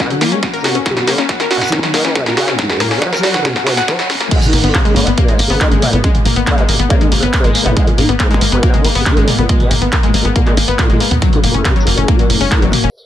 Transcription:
0.10 F#3, closed hi-hat
0.21 A#3, snare, open hi-hat
0.32 C#4, closed hi-hat
0.43 F#4, kick, snare, closed hi-hat
0.54 A#4, closed hi-hat
0.64 F#4, snare, open hi-hat
0.75 C#4, closed hi-hat
0.86 F#3, kick, snare, closed hi-hat
0.97 snare, closed hi-hat
1.07 A#3, snare, open hi-hat
1.18 C#4, snare, closed hi-hat, mid tom
1.29 F#4, kick, snare, closed hi-hat
1.40 A#4, snare, closed hi-hat, mid tom
1.51 F#4, snare, open hi-hat
1.61 F#5, snare, closed hi-hat
1.72 C#4, kick, snare, closed hi-hat
1.83 F#3, snare, closed hi-hat
1.94 A#3, snare, open hi-hat
2.05 C#4, snare, closed hi-hat
2.15 F#4, kick, snare, closed hi-hat
2.26 A#4, snare, closed hi-hat
2.37 F#4, snare, open hi-hat, mid tom
2.48 C#4, snare, closed hi-hat
2.59 F#3, kick, snare, closed hi-hat
2.69 snare, closed hi-hat
2.80 A#3, kick, snare, open hi-hat
2.91 C#4, snare, open hi-hat, mid tom
3.02 F#4, kick, snare, closed hi-hat
3.13 A#4, snare, closed hi-hat, mid tom
3.23 F#4, snare, open hi-hat
3.34 F#5, snare, closed hi-hat
3.45 C#4, kick, snare, closed hi-hat
3.56 F#3, snare, closed hi-hat
3.67 F#4, snare, open hi-hat
3.77 F#5, snare, closed hi-hat
3.88 F#3, kick, snare, closed hi-hat
3.99 F#3, snare, closed hi-hat
4.10 C#4, snare, open hi-hat
4.21 A#3, snare, closed hi-hat
4.31 G#3, kick, closed hi-hat, crash
4.42 closed hi-hat, mid tom
4.53 G#1 A#3, open hi-hat, mid tom
4.64 G#1 B3, closed hi-hat
4.74 A#3, kick, clap, closed hi-hat
4.85 G#3, closed hi-hat
4.96 G#1 A#3, open hi-hat
5.07 G#1 B3, closed hi-hat
5.18 A#3, kick, closed hi-hat
5.28 G#3, closed hi-hat
5.39 G#1 A#3, open hi-hat
5.50 G#1 B3, open hi-hat
5.61 A#3, kick, clap, closed hi-hat
5.72 G#1 G#3, closed hi-hat
5.82 A#3, open hi-hat, mid tom
5.93 G#1 B3, closed hi-hat, mid tom
6.04 G#3, kick, closed hi-hat
6.15 closed hi-hat, mid tom
6.25 G#1 A#3, open hi-hat, mid tom
6.36 G#1 B3, closed hi-hat
6.47 A#3, kick, clap, closed hi-hat
6.58 G#3, closed hi-hat
6.69 G#1 A#3, open hi-hat
6.79 G#1 B3, closed hi-hat
6.90 A#3, kick, closed hi-hat
7.01 G#3, closed hi-hat
7.12 G#1 A#3, open hi-hat
7.23 G#1 B3, closed hi-hat
7.33 A#3, kick, clap, closed hi-hat
7.44 G#1 G#3, closed hi-hat, mid tom
7.55 A#3, open hi-hat
7.66 G#1 B3, closed hi-hat, mid tom
7.77 G#3, kick, closed hi-hat
7.87 closed hi-hat, mid tom
7.98 G#1 A#3, open hi-hat, mid tom
8.09 G#1 B3, closed hi-hat
8.20 A#3, kick, clap, closed hi-hat
8.31 G#3, closed hi-hat
8.41 G#1 A#3, open hi-hat
8.52 G#1 B3, closed hi-hat
8.63 A#3, kick, closed hi-hat
8.74 G#3, closed hi-hat
8.85 G#1 A#3, open hi-hat
8.95 G#1 B3, open hi-hat
9.06 A#3, kick, clap
9.17 G#1 G#3, closed hi-hat
9.28 A#3, open hi-hat, mid tom
9.38 G#1 B3, closed hi-hat, mid tom
9.49 G#3, kick, closed hi-hat
9.60 closed hi-hat, mid tom
9.71 G#1 A#3, open hi-hat, mid tom
9.82 G#1 B3, closed hi-hat
9.92 A#3, kick, clap, closed hi-hat
10.03 G#3, closed hi-hat
10.14 G#1 A#3, open hi-hat
10.25 G#1 B3, closed hi-hat
10.36 A#3, kick, closed hi-hat
10.46 G#3, clap, closed hi-hat
10.57 G#1 A#3, open hi-hat
10.68 G#1 B3, closed hi-hat
10.79 A#3, kick, clap, closed hi-hat
10.90 G#1 G#3, closed hi-hat, mid tom
11.00 A#3, open hi-hat
11.11 D#2 B3, closed hi-hat, mid tom
11.22 F#3, kick, closed hi-hat
11.33 closed hi-hat, mid tom
11.44 F#1 A#3, open hi-hat, mid tom
11.54 F#1 C#4, closed hi-hat
11.65 A#3, kick, clap, closed hi-hat
11.76 F#3, closed hi-hat
11.87 F#1 A#3, open hi-hat
11.98 F#1 C#4, closed hi-hat
12.08 A#3, kick, closed hi-hat
12.19 F#3, closed hi-hat
12.30 F#1 A#3, open hi-hat
12.41 F#1 C#4, open hi-hat
12.51 A#3, kick, clap, closed hi-hat
12.62 F#1 F#3, closed hi-hat
12.73 A#3, open hi-hat, mid tom
12.84 F#1 C#4, closed hi-hat, mid tom

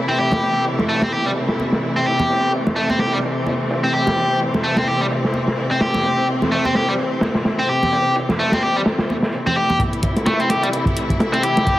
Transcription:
Already playing: C3 E3 A3 E4
0.09 C4
0.18 G4, closed hi-hat
0.31 snare, high conga, low conga
0.42 closed hi-hat
0.65 closed hi-hat
0.79 snare, low conga
0.89 A3, open hi-hat
1.02 C4, snare, high conga
1.12 G4, closed hi-hat
1.25 G3, closed hi-hat
1.36 closed hi-hat
1.48 snare
1.58 closed hi-hat, high conga
1.72 snare
1.82 closed hi-hat
1.95 C4, closed hi-hat
2.06 G4, closed hi-hat
2.19 high conga, low conga
2.29 C4, closed hi-hat
2.52 closed hi-hat
2.67 snare, low conga
2.76 A3, closed hi-hat
2.89 C4, high conga
2.99 G4, snare, closed hi-hat
3.13 G3
3.23 closed hi-hat
3.46 closed hi-hat, high conga
3.60 closed hi-hat
3.70 closed hi-hat
3.84 C4
3.93 G4, closed hi-hat
4.07 snare, high conga, low conga
4.17 closed hi-hat
4.40 closed hi-hat
4.54 snare, closed hi-hat, low conga
4.64 A3, open hi-hat
4.76 C4, snare, high conga
4.87 G4, closed hi-hat
5.01 G3, closed hi-hat
5.10 closed hi-hat
5.24 snare, closed hi-hat
5.33 closed hi-hat, high conga
5.47 snare, closed hi-hat
5.57 closed hi-hat
5.71 C4, closed hi-hat
5.80 G4, snare, open hi-hat
5.94 snare, high conga, low conga
6.04 closed hi-hat
6.28 closed hi-hat
6.42 snare, closed hi-hat, low conga
6.51 A3, closed hi-hat
6.65 C4, high conga
6.75 G4, snare, closed hi-hat
6.89 G3
6.99 closed hi-hat
7.12 closed hi-hat
7.21 snare, closed hi-hat, high conga
7.35 snare, closed hi-hat
7.45 snare, closed hi-hat
7.59 C4
7.69 G4, closed hi-hat
7.83 high conga, low conga
7.92 closed hi-hat
8.16 closed hi-hat
8.29 snare, closed hi-hat, low conga
8.38 A3, closed hi-hat, open hi-hat
8.52 C4, snare, high conga
8.62 G4, closed hi-hat
8.76 G3, closed hi-hat
8.85 snare, closed hi-hat
8.99 snare, closed hi-hat
9.09 closed hi-hat, high conga
9.22 snare, closed hi-hat
9.32 closed hi-hat
9.47 C4, closed hi-hat, low conga
9.56 G4, closed hi-hat
9.70 closed hi-hat, high conga, low conga
9.79 C3 E3 A3 E4, kick, closed hi-hat
9.93 closed hi-hat
10.03 kick, closed hi-hat
10.16 snare, closed hi-hat
10.26 A3, snare, closed hi-hat
10.40 C4, closed hi-hat
10.50 G4, snare, closed hi-hat
10.63 G3, closed hi-hat
10.73 closed hi-hat
10.86 kick, closed hi-hat
10.97 closed hi-hat
11.10 kick, closed hi-hat
11.19 snare, closed hi-hat
11.33 C4, closed hi-hat
11.43 G4, closed hi-hat
11.57 snare, closed hi-hat
11.66 kick, closed hi-hat

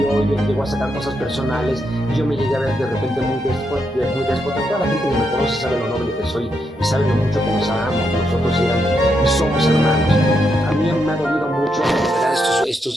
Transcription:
0.08 G#1 G#2 D#5
0.37 G#3 D#4 G#4 C5 G5
0.64 C#2 G#5
0.94 F3 F4 G#4 C#5
1.22 D#2 D#5
1.51 A#3 D#4 G4 A#4
1.80 A#1 A#2
2.09 A#3 D#4 G4 A#4
2.37 G#1 G#2 D#4 C5 A#5
2.66 G#1 G#2 D#4 C5 G#5
2.93 G#1 G#2 D#4 C5 G5
3.21 G#1 G#2 D#4 A#4 C5
3.48 F1 F2 G#4 C5 F5
3.75 F1 F2 G#4 C5 D#5
4.02 F1 F2 G#4 C5 F5
4.28 F1 F2 G#4 C5 C#5
4.56 C#2 G#4 A#4 A#5
4.83 C#2 G#4 A#4 G#5
5.10 D2 G#4 A#4 G5
5.38 D2 G#4 A#4 F5
5.66 D#2 G4 A#4 D#5
5.94 D#2 G4 A#4
6.22 D#2 G4 A#4
6.50 D#2 G4 A#4
6.78 G#1 G#2 D#4 C5 A#5
6.92 G#4 D#5
7.07 D#4 C5 G#5
7.21 G#4 D#5
7.33 D#4 C5 G5
7.47 G#4 D#5
7.61 D#4 A#4 C5
7.74 G#4 D#5
7.88 F1 F2 F4 G#4 C5 F5
8.01 G#4 F5
8.14 F4 C5 D#5
8.28 G#4 F5
8.42 F4 A#4 C5 F5
8.56 G#4 F5
8.70 F4 C5
8.82 G#4 F5
8.95 C#2 A#4 C#5 A#5
9.10 G#4 A#4
9.24 A#4 C#5 G#5
9.36 G#4 A#4
9.51 D#2 C#4 A#4 C#5 G5
9.65 D#4 D#5
9.79 C#4 C#5
9.94 D#4 D#5
10.07 G#1 G#2 C4 C5 G#5
10.21 D#4 D#5
10.37 C4 C5
10.52 D#4 D#5
10.66 C4 C5
10.80 D#4 D#5
10.95 C4 C5
11.09 D#4 D#5
11.23 F3 A4 F5 C6
11.52 A5
11.81 A#5
12.08 A5
12.35 A#4 G5 D6

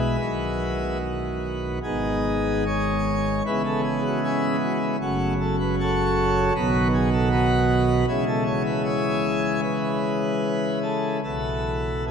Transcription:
Already playing: B1 B2 E3 G#3 B3 E4 G#4 B4
0.20 B1 B2 D#3 F#3 B3
1.83 G#1 G#2 D#3 G#3 B3 D#4 G#4
2.66 G#4 C#5
3.45 C#3 E3 G#3 B3 E4 G#4 B4
3.65 A4
3.84 G#4
4.04 F#4
4.24 C#4 E4 G#4
4.62 F#4
4.82 E4
5.01 F#1 F#2 C#3 F#3 A3 C#4 F#4
5.40 A4
5.59 B4
5.80 F#4 A4 C#5
6.55 B1 B2 D#3 F#3 B3 D#4 F#4 B4
6.93 G#4
7.12 A4
7.31 D#4 F#4 B4
8.08 C#3 E3 G#3 C#4 E4 G#4
8.27 A4
8.46 C#5
8.66 B4
8.85 E4 G#4 C#5
9.63 B4
10.83 A4
11.24 B1 B2 E3 B3 E4 A4
12.07 B3 E4 G#4

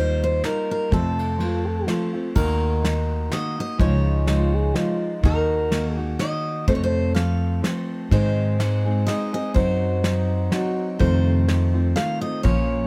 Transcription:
Already playing: D#2 G3 A#3 D#4 F4 C5
0.24 C5
0.42 G3 A#3 D#4 F4 A#4, snare, ride
0.71 A#4
0.90 F2 C3 F3 A3 C4 F4 A4, kick, ride
1.19 ride
1.38 F3 A3 C4 F4, ride
1.66 A4
1.87 F3 A3 C4 F4, snare, ride
2.14 F3 A3 C4 F4
2.35 D#2 D#3 A#3 D#4 F#4 A#4, kick, crash
2.82 D#3 A#3 D#4 F#4, snare, ride
3.30 D#3 A#3 D#4 F#4 D#5, snare, ride
3.57 A#3 D#4 F#4 D#5
3.78 C#2 C#3 F3 G#3 D#4 F4 C#5, kick, ride
4.26 F3 G#3 D#4 F4, snare, ride
4.54 G#4
4.74 F3 G#3 D#4 F4, snare, ride
5.23 D#2 D#3 A#3 D#4 F#4 A#4, kick, ride
5.70 D#3 A#3 D#4 F#4, snare, ride
5.94 F#4 G#4
5.99 A#3 D#4
6.19 D#3 A#3 D#4 F#4 D#5, snare, ride
6.67 F2 C3 F3 A3 C4 A4 C5, kick, ride
6.75 C#5
6.83 C5
7.15 F3 A3 C4 A4 F5, snare, ride
7.62 F3 A3 C4 A4, snare, ride
8.11 G#2 D#3 G#3 C4 D#4 G#4 C5, kick, ride
8.58 G#3 C4 D#4 G#4, snare, ride
8.85 G#3 C4 D#4 G#4
9.06 G#3 C4 D#4 G#4 D#5, snare, ride
9.33 G#3 C4 D#4 G#4 D#5
9.54 F#2 F#3 C4 D#4 F#4 C5, kick, ride
10.03 F#3 C4 D#4 F#4, snare, ride
10.51 F#3 C4 D#4 F#4, snare, ride
10.99 F2 C3 D#3 A3 C4 F4 C5, kick, ride
11.48 D#3 A3 C4 F4, snare, ride
11.74 D#3 A3 C4 F4
11.95 D#3 A3 C4 F4 F5, snare, ride
12.21 D#3 A3 C4 F4 D#5
12.43 A#1 A#2 F3 A#3 C#4 F4 C#5, kick, ride

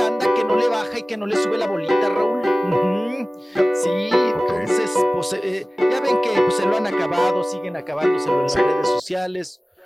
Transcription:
Already playing: D4 F#4 B4
0.22 D4 F#4 G4 B4
0.49 D4 F#4 B4
1.32 D4 F#4 G4 B4
1.61 D4 F#4 B4
1.88 D4 F#4 G4 B4
2.15 D4 F#4 B4
2.43 D4 F#4 G4 B4
2.72 D4 F#4 B4
3.55 D4 F#4 G4 B4
3.83 D4 B4
4.11 D4 F#4 A4 B4
4.39 D4 F#4 B4
4.67 D4 F#4 A4 B4
4.95 D4 F#4 B4
5.78 D4 F#4 A4 B4
6.07 D4 F#4 B4
6.35 D4 F#4 A4 B4
6.62 D4 F#4 B4
6.89 D4 F#4 A4 B4
7.18 D4 F#4 B4
8.01 D4 F#4 A4 B4
8.28 D4 F#4 B4
8.56 D4 F#4 G4 B4
8.84 D4 F#4 B4

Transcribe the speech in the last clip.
anda que no le baja y que no le sube la bolita, Raúl. Sí, entonces, pues eh, ya ven que pues, se lo han acabado, siguen acabándoselo en las redes sociales,